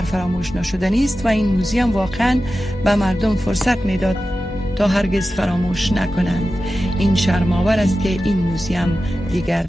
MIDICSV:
0, 0, Header, 1, 7, 480
1, 0, Start_track
1, 0, Key_signature, 3, "minor"
1, 0, Tempo, 666667
1, 598, Time_signature, 3, 2, 24, 8
1, 6818, End_track
2, 0, Start_track
2, 0, Title_t, "Harp"
2, 0, Program_c, 0, 46
2, 0, Note_on_c, 0, 85, 27
2, 0, Note_on_c, 0, 92, 25
2, 1242, Note_off_c, 0, 92, 0
2, 2447, Note_off_c, 0, 85, 0
2, 2987, Note_on_c, 0, 78, 25
2, 2995, Note_on_c, 0, 90, 33
2, 3717, Note_on_c, 0, 92, 38
2, 5795, Note_off_c, 0, 78, 0
2, 5803, Note_off_c, 0, 90, 0
2, 5890, Note_on_c, 0, 93, 33
2, 6352, Note_on_c, 0, 90, 35
2, 6525, Note_off_c, 0, 92, 0
2, 6818, Note_off_c, 0, 90, 0
2, 6818, Note_off_c, 0, 93, 0
2, 6818, End_track
3, 0, Start_track
3, 0, Title_t, "Violin section"
3, 0, Program_c, 1, 48
3, 0, Note_on_c, 1, 69, 30
3, 570, Note_off_c, 1, 69, 0
3, 601, Note_on_c, 1, 71, 34
3, 3451, Note_off_c, 1, 71, 0
3, 3479, Note_on_c, 1, 69, 45
3, 6330, Note_off_c, 1, 69, 0
3, 6360, Note_on_c, 1, 71, 53
3, 6818, Note_off_c, 1, 71, 0
3, 6818, End_track
4, 0, Start_track
4, 0, Title_t, "Cello section"
4, 0, Program_c, 2, 48
4, 121, Note_on_c, 2, 54, 25
4, 264, Note_off_c, 2, 54, 0
4, 359, Note_on_c, 2, 42, 26
4, 503, Note_off_c, 2, 42, 0
4, 601, Note_on_c, 2, 42, 34
4, 744, Note_off_c, 2, 42, 0
4, 839, Note_on_c, 2, 54, 29
4, 983, Note_off_c, 2, 54, 0
4, 1083, Note_on_c, 2, 42, 30
4, 1225, Note_off_c, 2, 42, 0
4, 1316, Note_on_c, 2, 42, 40
4, 1461, Note_off_c, 2, 42, 0
4, 1555, Note_on_c, 2, 54, 30
4, 1700, Note_off_c, 2, 54, 0
4, 1794, Note_on_c, 2, 42, 29
4, 1939, Note_off_c, 2, 42, 0
4, 2040, Note_on_c, 2, 42, 42
4, 2184, Note_off_c, 2, 42, 0
4, 2271, Note_on_c, 2, 54, 30
4, 2417, Note_off_c, 2, 54, 0
4, 2515, Note_on_c, 2, 42, 33
4, 2660, Note_off_c, 2, 42, 0
4, 2759, Note_on_c, 2, 42, 48
4, 2903, Note_off_c, 2, 42, 0
4, 2999, Note_on_c, 2, 54, 34
4, 3143, Note_off_c, 2, 54, 0
4, 3232, Note_on_c, 2, 42, 35
4, 3378, Note_off_c, 2, 42, 0
4, 3478, Note_on_c, 2, 42, 48
4, 3622, Note_off_c, 2, 42, 0
4, 3717, Note_on_c, 2, 54, 36
4, 3861, Note_off_c, 2, 54, 0
4, 3950, Note_on_c, 2, 42, 40
4, 4097, Note_off_c, 2, 42, 0
4, 4193, Note_on_c, 2, 42, 56
4, 4339, Note_off_c, 2, 42, 0
4, 4435, Note_on_c, 2, 54, 42
4, 4580, Note_off_c, 2, 54, 0
4, 4681, Note_on_c, 2, 42, 41
4, 4824, Note_off_c, 2, 42, 0
4, 4918, Note_on_c, 2, 42, 52
4, 5062, Note_off_c, 2, 42, 0
4, 5164, Note_on_c, 2, 54, 43
4, 5306, Note_off_c, 2, 54, 0
4, 5402, Note_on_c, 2, 42, 44
4, 5545, Note_off_c, 2, 42, 0
4, 5637, Note_on_c, 2, 42, 63
4, 5781, Note_off_c, 2, 42, 0
4, 5883, Note_on_c, 2, 54, 42
4, 6025, Note_off_c, 2, 54, 0
4, 6118, Note_on_c, 2, 42, 43
4, 6262, Note_off_c, 2, 42, 0
4, 6360, Note_on_c, 2, 42, 53
4, 6503, Note_off_c, 2, 42, 0
4, 6604, Note_on_c, 2, 54, 40
4, 6747, Note_off_c, 2, 54, 0
4, 6818, End_track
5, 0, Start_track
5, 0, Title_t, "Cello section"
5, 0, Program_c, 3, 48
5, 0, Note_on_c, 3, 42, 30
5, 569, Note_off_c, 3, 42, 0
5, 603, Note_on_c, 3, 42, 34
5, 3452, Note_off_c, 3, 42, 0
5, 3475, Note_on_c, 3, 42, 41
5, 6328, Note_off_c, 3, 42, 0
5, 6351, Note_on_c, 3, 42, 47
5, 6818, Note_off_c, 3, 42, 0
5, 6818, End_track
6, 0, Start_track
6, 0, Title_t, "Double bass section"
6, 0, Program_c, 4, 48
6, 0, Note_on_c, 4, 30, 29
6, 571, Note_off_c, 4, 30, 0
6, 596, Note_on_c, 4, 30, 35
6, 3448, Note_off_c, 4, 30, 0
6, 3476, Note_on_c, 4, 30, 45
6, 6328, Note_off_c, 4, 30, 0
6, 6357, Note_on_c, 4, 30, 50
6, 6818, Note_off_c, 4, 30, 0
6, 6818, End_track
7, 0, Start_track
7, 0, Title_t, "Sub bass"
7, 0, Program_c, 5, 38
7, 0, Note_on_c, 5, 30, 50
7, 567, Note_off_c, 5, 30, 0
7, 602, Note_on_c, 5, 30, 53
7, 3452, Note_off_c, 5, 30, 0
7, 3470, Note_on_c, 5, 30, 56
7, 6326, Note_off_c, 5, 30, 0
7, 6358, Note_on_c, 5, 30, 61
7, 6818, Note_off_c, 5, 30, 0
7, 6818, End_track
0, 0, End_of_file